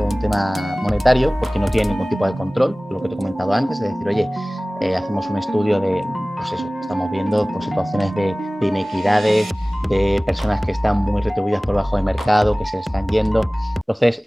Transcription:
0.00 0.31 A#1 loud
0.00 0.51 C#3 medium
0.00 0.10 F3 medium
0.00 2.17 A#3 medium
0.00 0.55 C4 medium
0.00 0.55 C#4 medium
0.00 0.53 F4 medium
0.00 0.53 C5 loud
0.10 0.55 A#3 loud
0.10 0.32 A5 medium
0.10 closed hi-hat medium
0.33 0.55 F3 medium
0.33 0.54 A#5 medium
0.33 closed hi-hat medium
0.55 1.67 D#3 medium
0.55 2.17 D#4 medium
0.55 2.17 F#4 medium
0.55 2.17 D#5 medium
0.55 0.76 F#5 loud
0.55 0.97 F#5 loud
0.55 closed hi-hat medium
0.78 1.90 F#3 medium
0.78 0.99 C6 medium
0.89 1.00 D#1 loud
0.89 kick loud
1.00 1.35 D#1 loud
1.00 1.53 A#5 medium
1.00 closed hi-hat loud
1.23 1.66 D#4 medium
1.34 1.65 A#1 loud
1.45 2.30 D#5 loud
1.45 2.35 D#5 medium
1.45 clap loud
1.45 closed hi-hat medium
1.56 1.77 A5 medium
1.67 1.90 D#1 loud
1.67 2.35 D#4 medium
1.67 kick medium
1.67 cross-stick medium
1.67 closed hi-hat soft
1.73 closed hi-hat medium
1.78 1.89 A#5 medium
1.78 cross-stick loud
1.78 closed hi-hat medium
1.84 closed hi-hat medium
1.89 2.34 A#3 medium
1.89 2.11 A5 medium
2.11 2.34 F#3 medium
2.11 2.33 A#5 medium
2.34 3.46 C#3 medium
2.34 7.68 C#3 medium
2.34 9.47 A#3 medium
2.34 4.12 F4 medium
2.34 4.12 C5 medium
2.34 2.55 A#5 medium
2.57 3.69 F3 medium
2.57 2.78 C6 medium
2.79 3.32 A#5 medium
3.01 3.45 C4 loud
3.24 4.13 C#4 medium
3.35 3.56 A5 medium
3.46 4.14 C4 medium
3.58 3.68 A#5 medium
3.69 4.13 A#3 loud
3.69 3.90 A5 medium
3.91 4.14 F3 medium
3.91 4.12 A#5 medium
4.13 5.25 C#3 medium
4.13 5.91 F#4 medium
4.13 5.91 C#5 medium
4.13 4.35 F#5 medium
4.36 5.48 F#3 medium
4.36 4.57 C6 medium
4.58 5.11 A#5 medium
4.81 5.24 C#4 medium
5.03 5.92 C#5 medium
5.14 5.35 A5 medium
5.25 5.92 C#4 medium
5.37 5.47 A#5 medium
5.48 5.93 A#3 loud
5.48 5.69 A5 medium
5.70 5.93 F#3 medium
5.70 5.91 A#5 medium
5.93 7.05 C#3 medium
5.93 7.70 F4 medium
5.93 7.70 C5 medium
5.93 6.14 A#5 loud
6.14 7.27 F3 medium
6.14 6.36 C6 medium
6.37 6.90 A#5 medium
6.59 7.03 C4 medium
6.82 7.71 C#4 medium
6.93 7.14 A5 medium
7.05 7.72 C4 medium
7.16 7.26 A#5 medium
7.27 7.71 A#3 loud
7.27 7.48 A5 medium
7.49 7.72 F3 medium
7.49 7.70 A#5 medium
7.71 8.83 D#3 medium
7.71 9.49 D#4 medium
7.71 9.49 F#4 medium
7.71 9.49 D#5 medium
7.71 7.93 F#5 loud
7.94 9.06 F#3 medium
7.94 8.15 C6 medium
8.16 8.69 A#5 medium
8.39 8.83 D#4 medium
8.61 9.51 D#5 medium
8.61 reverse cymbal medium
8.72 8.93 A5 medium
8.84 9.51 D#4 medium
8.95 9.05 A#5 medium
9.05 9.50 A#3 medium
9.05 9.27 A5 medium
9.27 9.50 F#3 medium
9.27 9.49 A#5 medium
9.50 9.83 A#1 loud
9.50 9.72 A#5 medium
9.50 kick loud
9.50 impact medium
9.73 9.94 C6 medium
9.84 10.17 A#1 loud
9.84 kick loud
9.95 10.48 A#5 medium
10.18 10.29 A#1 loud
10.18 kick medium
10.29 10.61 A#1 loud
10.29 kick loud
10.40 clap loud
10.51 10.73 A5 medium
10.63 11.27 A#1 loud
10.63 kick medium
10.74 10.84 A#5 medium
10.85 11.06 A5 medium
11.07 11.28 A#5 medium
11.30 11.51 F#5 loud
11.52 11.73 C6 medium
11.63 11.74 F#1 loud
11.63 kick loud
11.74 12.10 F#1 loud
11.74 12.27 A#5 medium
12.08 12.19 C#2 loud
12.19 clap loud
12.31 12.52 A5 medium
12.42 12.63 F#1 loud
12.42 kick medium
12.53 12.64 A#5 medium
12.64 12.85 A5 medium
12.87 13.08 C#2 loud
12.87 13.08 A#5 medium
12.87 kick loud
13.09 13.41 A#1 loud
13.09 13.30 A#5 loud
13.09 kick loud
13.32 13.53 C6 medium
13.43 13.75 A#1 loud
13.43 kick loud
13.54 13.81 A#5 loud
13.76 13.81 A#1 loud
13.76 kick medium

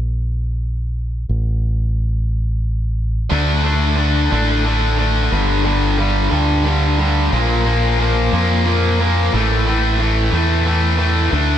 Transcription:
0.00 1.25 A#1 medium
1.29 3.27 A1 medium
3.30 4.28 D2 loud
3.30 3.62 D3 medium
3.30 3.63 A3 loud
3.30 3.64 D4 loud
3.63 3.95 D3 medium
3.63 3.97 A3 medium
3.63 3.97 D4 loud
3.96 4.30 D3 medium
3.96 4.31 A3 medium
3.96 4.32 D4 medium
4.31 5.28 A1 loud
4.31 4.63 D3 medium
4.31 4.64 A3 medium
4.31 4.65 D4 loud
4.64 4.96 D3 medium
4.64 4.97 A3 medium
4.64 4.98 D4 medium
4.97 5.29 D3 medium
4.97 5.29 A3 medium
4.97 7.32 D4 medium
5.30 6.28 G1 loud
5.30 5.62 G2 loud
5.30 5.63 D3 loud
5.30 5.64 G3 loud
5.63 5.97 G2 medium
5.63 5.97 D3 medium
5.63 5.98 G3 medium
5.98 6.28 G2 medium
5.98 6.29 D3 medium
5.98 6.30 G3 loud
6.30 7.28 D2 medium
6.30 6.63 G2 medium
6.30 6.64 D3 medium
6.30 6.65 G3 loud
6.64 6.96 G2 medium
6.64 6.97 D3 medium
6.64 6.97 G3 medium
6.98 7.30 G2 medium
6.98 7.30 D3 medium
6.98 7.30 G3 medium
7.31 8.28 A#1 loud
7.31 7.63 A#2 medium
7.31 7.64 F3 loud
7.31 7.65 A#3 medium
7.65 7.97 A#2 medium
7.65 7.98 F3 medium
7.65 7.99 A#3 loud
7.99 8.31 A#2 medium
7.99 8.32 F3 medium
7.99 8.32 A#3 loud
8.32 9.29 F2 medium
8.32 8.64 A#2 medium
8.32 8.65 F3 medium
8.32 8.66 A#3 loud
8.65 8.99 A#2 medium
8.65 8.99 F3 medium
8.65 9.00 A#3 medium
9.00 9.31 A#2 medium
9.00 9.31 F3 medium
9.00 9.31 A#3 medium
9.32 10.29 A1 loud
9.32 9.64 A2 medium
9.32 9.65 E3 loud
9.32 9.67 A3 loud
9.65 9.97 A2 medium
9.65 9.98 E3 medium
9.65 10.00 A3 loud
9.99 10.30 A2 medium
9.99 10.31 E3 medium
9.99 10.32 A3 medium
10.31 11.28 E2 medium
10.31 10.64 A2 medium
10.31 10.64 E3 medium
10.31 10.66 A3 loud
10.65 10.96 A2 medium
10.65 10.97 E3 medium
10.65 10.99 A3 medium
10.98 11.30 A2 medium
10.98 11.30 E3 medium
10.98 11.31 A3 medium
11.30 11.57 D2 loud
11.30 11.57 D3 medium
11.30 11.57 A3 loud
11.30 11.57 D4 loud

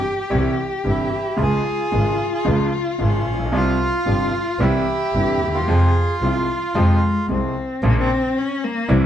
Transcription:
0.00 0.15 G4 medium
0.00 1.40 G4 medium
0.21 0.32 G4 medium
0.30 0.54 C2 medium
0.30 0.54 C3 medium
0.30 0.54 E3 soft
0.30 0.53 G3 soft
0.30 0.54 E4 medium
0.84 1.07 G1 soft
0.84 1.08 G1 soft
0.84 1.07 G2 soft
0.84 1.07 C3 soft
0.84 1.08 E3 soft
0.84 1.07 G3 soft
0.84 1.08 E4 soft
0.89 1.43 E4 medium
1.36 1.61 C#2 medium
1.36 1.60 C#3 medium
1.36 1.61 F3 soft
1.36 1.61 G#3 soft
1.36 1.61 F4 medium
1.36 3.51 F4 medium
1.42 2.33 G#4 medium
1.92 2.15 G#1 soft
1.92 2.16 G#1 soft
1.92 2.15 G#2 soft
1.92 2.15 C#3 soft
1.92 2.15 F3 soft
1.92 2.15 G#3 soft
1.92 2.15 F4 soft
2.34 2.46 G#4 medium
2.45 2.68 C#2 medium
2.45 2.69 C#2 medium
2.45 2.68 C#3 medium
2.45 2.68 F3 medium
2.45 2.68 G#3 medium
2.45 2.68 F4 medium
2.98 3.22 G#1 soft
2.98 3.23 G#1 soft
2.98 3.22 G#2 soft
2.98 3.22 C#3 soft
2.98 3.22 F3 soft
2.98 3.22 G#3 soft
2.98 3.22 F4 soft
3.04 3.57 C#4 medium
3.27 3.53 A#1 soft
3.34 3.40 A1 soft
3.39 3.47 A#1 soft
3.45 3.53 B1 medium
3.52 3.76 C2 medium
3.52 3.75 C3 medium
3.52 3.75 F3 medium
3.52 3.76 G3 medium
3.52 4.61 F4 medium
3.52 3.76 F4 medium
3.57 4.65 F4 medium
4.06 4.29 G1 medium
4.06 4.30 G1 soft
4.06 4.29 G2 soft
4.06 4.29 C3 soft
4.06 4.29 F3 soft
4.06 4.29 G3 soft
4.06 4.30 F4 soft
4.59 4.82 C2 medium
4.59 4.83 C2 medium
4.59 4.83 C3 medium
4.59 4.83 E3 medium
4.59 4.83 G3 medium
4.59 4.83 E4 medium
4.59 5.57 E4 medium
4.59 5.70 G4 medium
5.14 5.36 G1 soft
5.14 5.37 G1 soft
5.14 5.37 G2 soft
5.14 5.37 C3 soft
5.14 5.37 E3 soft
5.14 5.37 G3 soft
5.14 5.37 E4 soft
5.40 5.66 D#2 soft
5.47 5.54 D2 soft
5.54 5.61 D#2 soft
5.54 7.26 F4 medium
5.61 5.68 E2 medium
5.66 5.90 F2 medium
5.66 5.91 F2 medium
5.66 5.90 C3 medium
5.66 5.90 F3 medium
5.66 5.90 G#3 medium
5.66 5.91 F4 medium
5.66 6.22 G#4 medium
6.21 6.44 C2 soft
6.21 6.45 C3 soft
6.21 6.44 F3 soft
6.21 6.45 G#3 soft
6.21 6.78 F4 medium
6.21 6.45 F4 soft
6.75 6.98 F2 medium
6.75 6.98 C3 medium
6.75 6.99 F3 medium
6.75 6.98 G#3 medium
6.75 7.32 G#3 medium
6.75 6.98 F4 medium
7.28 7.53 C2 soft
7.28 7.53 C3 soft
7.28 7.53 F3 soft
7.28 7.53 G#3 soft
7.28 7.85 C4 medium
7.28 7.53 F4 soft
7.83 8.06 A#1 medium
7.83 8.06 A#2 medium
7.83 8.06 C#3 medium
7.83 8.06 F3 medium
7.83 8.06 A#3 medium
7.83 7.98 A#3 medium
7.83 8.06 F4 medium
7.98 8.39 C4 medium
8.38 8.65 C#4 medium
8.64 8.93 A#3 medium
8.88 9.05 C2 medium
8.88 9.05 C3 medium
8.88 9.05 E3 medium
8.88 9.05 G3 medium
8.88 9.05 E4 medium

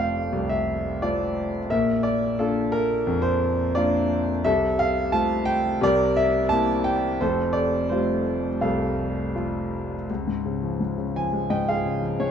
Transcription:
0.00 1.67 F1 soft
0.00 1.67 F2 soft
0.00 0.17 A3 soft
0.00 0.18 C4 soft
0.00 0.18 F4 soft
0.00 0.29 A4 soft
0.00 1.73 C5 medium
0.00 1.02 D5 medium
0.00 0.52 F5 medium
0.00 1.72 G5 medium
0.32 1.67 C2 medium
0.49 1.04 E5 medium
1.02 1.57 A3 soft
1.02 1.57 C4 soft
1.02 1.57 F4 soft
1.02 1.50 D5 medium
1.70 4.40 A#1 medium
1.70 4.41 A#2 medium
1.70 2.71 A#4 medium
1.70 2.06 E5 medium
2.03 2.39 D5 medium
2.39 2.94 A#3 soft
2.39 2.94 D4 soft
2.39 2.94 F4 soft
2.39 2.74 A4 medium
2.72 3.26 A#4 medium
3.07 4.40 F2 medium
3.22 3.77 C5 medium
3.75 4.31 A#3 medium
3.75 4.31 D4 soft
3.75 4.31 F4 medium
3.75 4.23 D5 medium
4.44 5.78 C2 medium
4.44 5.78 C3 medium
4.44 5.78 A4 medium
4.44 4.79 E5 loud
4.79 5.14 F5 loud
5.12 5.68 A3 medium
5.12 5.68 C4 soft
5.12 5.68 F4 medium
5.12 5.48 A5 loud
5.45 5.82 G5 loud
5.81 7.17 C2 medium
5.81 7.17 C3 medium
5.81 7.18 A#4 medium
5.81 6.19 D5 loud
6.16 6.49 E5 loud
6.49 7.07 A#3 medium
6.49 7.08 C4 soft
6.49 7.08 E4 medium
6.49 6.86 A5 loud
6.84 7.21 G5 medium
7.21 10.06 F1 medium
7.21 10.05 F2 medium
7.21 8.58 A4 medium
7.21 7.57 C5 medium
7.53 7.87 D5 medium
7.89 8.48 G3 soft
7.89 8.48 A3 soft
7.89 8.48 F4 soft
7.89 8.57 C5 medium
8.61 10.05 C2 medium
8.61 10.06 A4 medium
8.61 9.31 F5 medium
9.35 9.94 G3 soft
9.35 9.95 A3 soft
9.35 9.95 F4 soft
10.10 12.30 C#2 soft
10.27 10.79 G#2 soft
10.45 10.96 C#3 soft
10.63 11.15 F3 soft
10.80 11.49 G#2 soft
10.98 11.84 C#3 soft
11.16 12.01 F3 soft
11.16 11.52 G#5 medium
11.33 12.30 G#3 soft
11.50 12.19 G#2 medium
11.50 12.30 D#5 medium
11.50 11.68 G5 medium
11.68 12.30 F4 soft
11.68 12.30 G#4 medium
11.68 12.22 F5 medium
11.85 12.30 C#3 soft
12.02 12.30 F3 soft
12.20 12.30 G#2 soft
12.20 12.30 C#5 medium

